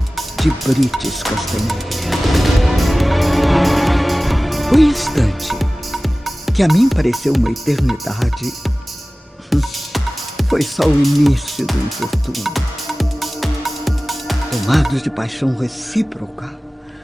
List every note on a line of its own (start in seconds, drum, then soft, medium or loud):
0.07 closed hi-hat soft
0.18 open hi-hat loud
0.18 tambourine medium
0.18 high woodblock soft
0.28 closed hi-hat soft
0.28 tambourine soft
0.39 kick loud
0.39 clap loud
0.39 closed hi-hat medium
0.50 closed hi-hat soft
0.50 high woodblock soft
0.61 open hi-hat medium
0.61 tambourine medium
0.72 closed hi-hat soft
0.72 tambourine soft
0.83 closed hi-hat medium
0.83 tambourine soft
0.94 closed hi-hat soft
0.94 high woodblock medium
1.04 open hi-hat loud
1.04 tambourine medium
1.15 closed hi-hat soft
1.15 tambourine soft
1.26 clap loud
1.26 closed hi-hat loud
1.26 tambourine soft
1.37 closed hi-hat soft
1.37 high woodblock soft
1.47 open hi-hat medium
1.47 tambourine medium
1.58 closed hi-hat soft
1.58 tambourine medium
1.69 closed hi-hat loud
1.69 tambourine soft
1.69 high woodblock soft
1.81 closed hi-hat soft
1.91 open hi-hat loud
1.91 tambourine medium
2.02 closed hi-hat soft
2.02 tambourine soft
2.13 snare medium
2.13 clap loud
2.13 closed hi-hat loud
2.13 high woodblock medium
2.24 snare medium
2.24 closed hi-hat soft
2.35 snare medium
2.35 open hi-hat medium
2.35 tambourine medium
2.45 snare medium
2.45 closed hi-hat soft
2.45 tambourine medium
2.57 kick loud
2.57 tambourine soft
2.68 high woodblock soft
2.78 tambourine loud
2.90 tambourine medium
3.00 kick loud
3.00 tambourine soft
3.11 high woodblock medium
3.21 tambourine medium
3.33 tambourine medium
3.44 kick loud
3.44 tambourine soft
3.54 high woodblock soft
3.65 tambourine medium
3.76 tambourine medium
3.87 kick loud
3.87 high woodblock soft
4.09 tambourine medium
4.21 tambourine soft
4.31 kick loud
4.31 high woodblock medium
4.52 tambourine medium
4.63 tambourine medium
4.74 kick loud
4.74 tambourine soft
4.74 high woodblock soft
4.95 tambourine medium
5.07 tambourine medium
5.07 high woodblock soft
5.18 kick loud
5.40 tambourine medium
5.50 tambourine soft
5.50 high woodblock medium
5.61 kick loud
5.61 tambourine soft
5.83 tambourine medium
5.94 tambourine medium
5.94 high woodblock soft
6.04 kick loud
6.04 tambourine soft
6.26 tambourine loud
6.26 high woodblock soft
6.37 tambourine medium
6.48 kick loud
6.70 tambourine medium
6.70 high woodblock medium
6.80 tambourine medium
6.91 kick loud
6.91 tambourine soft
7.13 tambourine loud
7.13 high woodblock soft
7.23 tambourine medium
7.35 kick loud
7.46 high woodblock soft
7.56 tambourine loud
7.67 tambourine medium
7.78 kick loud
7.89 high woodblock medium
8.00 tambourine medium
8.11 tambourine soft
8.21 kick loud
8.21 tambourine soft
8.33 high woodblock soft
8.43 tambourine medium
8.54 tambourine medium
8.65 kick loud
8.65 high woodblock soft
8.87 tambourine medium
8.98 tambourine medium
9.52 kick loud
9.52 closed hi-hat loud
9.52 crash loud
9.52 tambourine medium
9.63 closed hi-hat soft
9.63 tambourine soft
9.63 high woodblock soft
9.74 open hi-hat loud
9.74 tambourine medium
9.85 closed hi-hat soft
9.85 tambourine soft
9.95 kick loud
9.95 clap loud
9.95 closed hi-hat medium
9.95 tambourine soft
10.07 closed hi-hat soft
10.07 tambourine soft
10.07 high woodblock medium
10.17 open hi-hat medium
10.17 tambourine loud
10.28 closed hi-hat soft
10.28 tambourine soft
10.39 kick loud
10.39 closed hi-hat loud
10.39 tambourine medium
10.50 closed hi-hat soft
10.50 tambourine soft
10.50 high woodblock soft
10.61 open hi-hat loud
10.61 tambourine medium
10.72 closed hi-hat soft
10.72 tambourine soft
10.83 kick loud
10.83 clap loud
10.83 closed hi-hat loud
10.83 tambourine medium
10.83 high woodblock soft
10.94 closed hi-hat soft
10.94 tambourine soft
11.04 open hi-hat loud
11.04 tambourine loud
11.15 closed hi-hat soft
11.15 tambourine soft
11.26 kick loud
11.26 closed hi-hat loud
11.26 tambourine medium
11.26 high woodblock medium
11.37 closed hi-hat soft
11.37 tambourine soft
11.48 open hi-hat loud
11.48 tambourine loud
11.59 closed hi-hat soft
11.59 tambourine soft
11.70 kick loud
11.70 clap loud
11.70 closed hi-hat loud
11.70 tambourine medium
11.70 high woodblock soft
11.80 closed hi-hat soft
11.80 tambourine soft
11.91 open hi-hat medium
11.91 tambourine medium
12.02 closed hi-hat soft
12.02 tambourine soft
12.02 high woodblock soft
12.13 kick loud
12.13 closed hi-hat loud
12.13 tambourine medium
12.24 closed hi-hat soft
12.24 tambourine soft
12.35 open hi-hat loud
12.35 tambourine medium
12.46 closed hi-hat soft
12.46 tambourine soft
12.46 high woodblock medium
12.57 kick loud
12.57 clap loud
12.57 closed hi-hat loud
12.57 tambourine medium
12.67 closed hi-hat soft
12.67 tambourine soft
12.78 open hi-hat loud
12.78 tambourine loud
12.89 closed hi-hat soft
12.89 tambourine soft
12.89 high woodblock soft
13.00 kick loud
13.00 closed hi-hat medium
13.00 tambourine medium
13.11 closed hi-hat soft
13.11 tambourine soft
13.22 open hi-hat loud
13.22 tambourine loud
13.22 high woodblock soft
13.33 closed hi-hat soft
13.33 tambourine soft
13.44 kick loud
13.44 clap loud
13.44 closed hi-hat medium
13.54 closed hi-hat soft
13.54 tambourine soft
13.65 open hi-hat medium
13.65 tambourine medium
13.65 high woodblock medium
13.76 closed hi-hat soft
13.76 tambourine soft
13.87 kick loud
13.87 closed hi-hat loud
13.87 tambourine medium
13.98 closed hi-hat soft
13.98 tambourine soft
14.09 open hi-hat loud
14.09 tambourine medium
14.09 high woodblock soft
14.20 closed hi-hat soft
14.20 tambourine soft
14.30 kick loud
14.30 clap loud
14.30 closed hi-hat loud
14.30 tambourine medium
14.41 closed hi-hat soft
14.41 tambourine soft
14.41 high woodblock soft
14.52 open hi-hat loud
14.52 tambourine medium
14.63 closed hi-hat soft
14.63 tambourine soft
14.74 kick loud
14.74 closed hi-hat medium
14.74 tambourine medium
14.85 closed hi-hat soft
14.85 tambourine soft
14.85 high woodblock medium